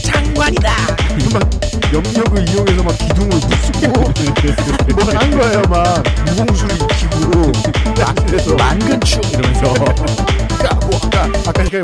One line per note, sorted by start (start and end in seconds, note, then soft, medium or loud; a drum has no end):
0.04 0.10 A1 medium
0.04 closed hi-hat medium
0.14 0.23 A3 medium
0.14 kick loud
0.14 clap loud
0.14 closed hi-hat medium
0.14 high bongo medium
0.25 0.31 A1 medium
0.25 0.31 G3 medium
0.25 closed hi-hat medium
0.36 0.42 A1 loud
0.36 open hi-hat medium
0.36 high bongo soft
0.46 0.52 A1 medium
0.46 0.55 A3 medium
0.46 closed hi-hat medium
0.57 0.62 G3 medium
0.57 kick loud
0.57 closed hi-hat medium
0.67 0.73 A1 medium
0.67 closed hi-hat medium
0.67 high bongo soft
0.78 0.84 A1 medium
0.78 0.86 A3 medium
0.78 open hi-hat loud
0.88 0.94 A1 loud
0.88 0.94 G3 medium
0.88 closed hi-hat medium
0.88 high bongo medium
0.99 kick loud
0.99 clap loud
0.99 closed hi-hat medium
1.09 1.15 A2 medium
1.09 1.18 A3 medium
1.09 closed hi-hat medium
1.09 high bongo soft
1.20 1.26 A1 loud
1.20 1.26 G3 medium
1.20 open hi-hat loud
1.31 1.37 A1 medium
1.31 closed hi-hat medium
1.41 1.50 A3 medium
1.41 kick loud
1.41 closed hi-hat medium
1.41 high bongo soft
1.52 1.58 E1 medium
1.52 1.57 G3 medium
1.52 closed hi-hat medium
1.62 1.68 E1 loud
1.62 open hi-hat loud
1.62 high bongo medium
1.73 1.79 E1 medium
1.73 1.81 A3 medium
1.73 closed hi-hat medium
1.83 1.89 G3 medium
1.83 kick loud
1.83 clap loud
1.83 closed hi-hat medium
1.83 high bongo soft
1.94 2.00 A2 medium
1.94 closed hi-hat medium
2.05 2.11 A2 loud
2.05 2.13 A3 medium
2.05 open hi-hat medium
2.15 2.21 A2 medium
2.15 2.21 G3 medium
2.15 closed hi-hat medium
2.15 high bongo soft
2.26 kick loud
2.26 closed hi-hat medium
2.36 2.42 A1 medium
2.36 2.45 A3 medium
2.36 closed hi-hat medium
2.36 high bongo medium
2.47 2.53 A1 medium
2.47 2.52 G3 medium
2.47 open hi-hat loud
2.57 2.63 A1 loud
2.57 closed hi-hat medium
2.57 high bongo soft
2.68 2.76 A3 medium
2.68 kick loud
2.68 clap loud
2.68 closed hi-hat medium
2.79 2.85 A1 medium
2.79 2.84 G3 medium
2.79 closed hi-hat medium
2.89 2.95 A1 loud
2.89 open hi-hat loud
2.89 high bongo soft
3.00 3.06 A1 medium
3.00 3.08 A3 medium
3.00 closed hi-hat medium
3.10 3.16 G3 medium
3.10 kick loud
3.10 closed hi-hat medium
3.10 high bongo medium
3.21 3.27 A1 medium
3.21 closed hi-hat medium
3.31 3.37 A1 loud
3.31 3.40 A3 medium
3.31 open hi-hat loud
3.31 high bongo soft
3.42 3.48 A1 medium
3.42 3.47 G3 medium
3.42 closed hi-hat medium
3.52 kick loud
3.52 clap loud
3.52 closed hi-hat medium
3.63 3.69 A1 medium
3.63 3.71 A3 medium
3.63 closed hi-hat medium
3.63 high bongo soft
3.74 3.80 A1 loud
3.74 3.79 G3 medium
3.74 open hi-hat loud
3.84 3.90 A1 medium
3.84 closed hi-hat medium
3.84 high bongo medium
3.95 4.03 A3 medium
3.95 kick loud
3.95 closed hi-hat medium
4.05 4.11 A1 medium
4.05 4.11 G3 medium
4.05 closed hi-hat medium
4.05 high bongo soft
4.16 4.22 A1 loud
4.16 open hi-hat loud
4.26 4.32 A1 medium
4.26 4.35 A3 medium
4.26 closed hi-hat medium
4.37 4.43 G3 medium
4.37 kick loud
4.37 clap loud
4.37 closed hi-hat medium
4.37 high bongo soft
4.48 4.53 A2 medium
4.48 closed hi-hat medium
4.58 4.64 A1 loud
4.58 4.66 A3 medium
4.58 open hi-hat loud
4.58 high bongo medium
4.69 4.75 A1 medium
4.69 4.74 G3 medium
4.69 closed hi-hat medium
4.79 kick loud
4.79 closed hi-hat medium
4.79 high bongo soft
4.90 4.96 E1 medium
4.90 4.98 A3 medium
4.90 closed hi-hat medium
5.00 5.06 E1 loud
5.00 5.06 G3 medium
5.00 open hi-hat loud
5.11 5.17 E1 medium
5.11 closed hi-hat medium
5.11 high bongo soft
5.21 5.30 A3 medium
5.21 kick loud
5.21 clap loud
5.21 closed hi-hat medium
5.32 5.38 A2 medium
5.32 5.38 G3 medium
5.32 closed hi-hat medium
5.32 high bongo medium
5.43 5.49 A2 loud
5.43 open hi-hat medium
5.53 5.59 A2 medium
5.53 5.62 A3 medium
5.53 closed hi-hat medium
5.53 high bongo soft
5.64 5.69 G3 medium
5.64 kick loud
5.64 closed hi-hat medium
5.74 5.80 A1 medium
5.74 closed hi-hat medium
5.85 5.91 A1 medium
5.85 5.93 A3 medium
5.85 open hi-hat loud
5.85 high bongo soft
5.95 6.01 A1 medium
5.95 6.01 G3 medium
5.95 closed hi-hat medium
6.06 kick loud
6.06 clap loud
6.06 closed hi-hat medium
6.06 high bongo medium
6.17 6.23 A1 medium
6.17 6.25 A3 medium
6.17 closed hi-hat medium
6.27 6.33 A1 loud
6.27 6.33 G3 medium
6.27 open hi-hat loud
6.27 high bongo soft
6.38 6.44 A1 medium
6.38 closed hi-hat medium
6.48 6.62 B4 loud
6.48 kick loud
6.48 closed hi-hat medium
6.59 6.65 A1 medium
6.59 6.67 A3 medium
6.59 closed hi-hat medium
6.69 6.75 A1 loud
6.69 6.75 G3 medium
6.69 open hi-hat loud
6.69 high bongo soft
6.80 6.86 A1 medium
6.80 6.94 A4 loud
6.80 closed hi-hat medium
6.90 6.99 A3 medium
6.90 kick loud
6.90 clap loud
6.90 closed hi-hat medium
6.90 high bongo medium
7.01 7.07 A1 medium
7.01 7.07 G3 medium
7.01 closed hi-hat medium
7.12 7.18 A1 loud
7.12 7.26 G4 medium
7.12 open hi-hat medium
7.12 high bongo soft
7.22 7.28 A1 medium
7.22 7.31 A3 medium
7.22 closed hi-hat medium
7.33 7.38 G3 medium
7.33 kick loud
7.33 closed hi-hat medium
7.43 7.49 A1 medium
7.43 closed hi-hat medium
7.43 high bongo soft
7.54 7.60 A1 loud
7.54 7.62 A3 medium
7.54 open hi-hat loud
7.64 7.70 A1 loud
7.64 7.70 G3 medium
7.64 closed hi-hat medium
7.64 high bongo medium
7.75 kick loud
7.75 clap loud
7.75 closed hi-hat medium
7.86 7.92 A2 medium
7.86 7.94 A3 medium
7.86 8.00 A4 loud
7.86 closed hi-hat medium
7.86 high bongo soft
7.96 8.02 A1 loud
7.96 8.02 G3 medium
7.96 open hi-hat loud
8.07 8.13 A1 medium
8.07 closed hi-hat medium
8.17 8.26 A3 medium
8.17 8.31 A4 loud
8.17 kick loud
8.17 closed hi-hat medium
8.17 high bongo soft
8.28 8.34 E1 medium
8.28 8.33 G3 medium
8.28 closed hi-hat medium
8.38 8.44 E1 loud
8.38 open hi-hat loud
8.38 high bongo medium
8.49 8.55 E1 loud
8.49 8.57 A3 medium
8.49 8.63 G4 loud
8.49 closed hi-hat medium
8.59 8.65 G3 medium
8.59 kick loud
8.59 clap loud
8.59 closed hi-hat medium
8.59 high bongo soft
8.70 8.76 A2 medium
8.70 closed hi-hat medium
8.81 8.87 A2 loud
8.81 8.89 A3 medium
8.81 8.95 E4 medium
8.81 open hi-hat medium
8.91 8.97 A2 medium
8.91 8.97 G3 medium
8.91 closed hi-hat medium
8.91 high bongo soft
9.02 kick loud
9.02 closed hi-hat medium
9.12 9.18 A1 medium
9.12 9.21 A3 medium
9.12 closed hi-hat medium
9.12 high bongo medium
9.23 9.29 A1 medium
9.23 9.28 G3 medium
9.23 open hi-hat loud
9.33 9.39 A1 loud
9.33 closed hi-hat medium
9.33 high bongo soft
9.44 9.52 A3 medium
9.44 kick loud
9.44 clap loud
9.44 closed hi-hat medium
9.55 9.61 A1 medium
9.55 9.60 G3 medium
9.55 9.69 G4 loud
9.55 closed hi-hat medium
9.65 9.71 A1 loud
9.65 open hi-hat medium
9.65 high bongo soft
9.76 9.82 A1 medium
9.76 9.84 A3 medium
9.76 closed hi-hat medium
9.86 9.92 G3 medium
9.86 10.00 A4 loud
9.86 kick loud
9.86 closed hi-hat medium
9.86 high bongo medium
9.97 10.03 A1 medium
9.97 closed hi-hat medium
10.07 10.13 A1 loud
10.07 10.16 A3 medium
10.07 open hi-hat medium
10.07 high bongo soft
10.18 10.24 A1 medium
10.18 10.24 G3 medium
10.18 10.32 G4 medium
10.18 closed hi-hat medium
10.29 kick loud
10.29 clap loud
10.29 closed hi-hat medium
10.39 10.45 A1 medium
10.39 10.47 A3 medium
10.39 closed hi-hat medium
10.39 high bongo soft
10.50 10.56 A1 loud
10.50 10.55 G3 medium
10.50 10.64 E4 loud
10.50 open hi-hat medium
10.60 10.66 A1 medium
10.60 closed hi-hat medium
10.60 high bongo medium
10.71 10.79 A3 medium
10.71 kick loud
10.71 closed hi-hat medium
10.81 10.87 A1 medium
10.81 10.87 G3 medium
10.81 closed hi-hat medium
10.81 high bongo soft
10.92 10.98 A1 loud
10.92 open hi-hat loud
11.02 11.08 A1 medium
11.02 11.11 A3 medium
11.02 closed hi-hat medium
11.13 11.19 G3 medium
11.13 kick loud
11.13 clap loud
11.13 closed hi-hat medium
11.13 high bongo soft
11.24 11.30 A2 medium
11.24 11.38 G4 loud
11.24 closed hi-hat medium
11.34 11.40 A1 loud
11.34 11.43 A3 medium
11.34 open hi-hat loud
11.34 high bongo medium
11.45 11.51 A1 medium
11.45 11.50 G3 medium
11.45 closed hi-hat medium
11.55 11.68 C5 loud
11.55 kick loud
11.55 closed hi-hat medium
11.55 high bongo soft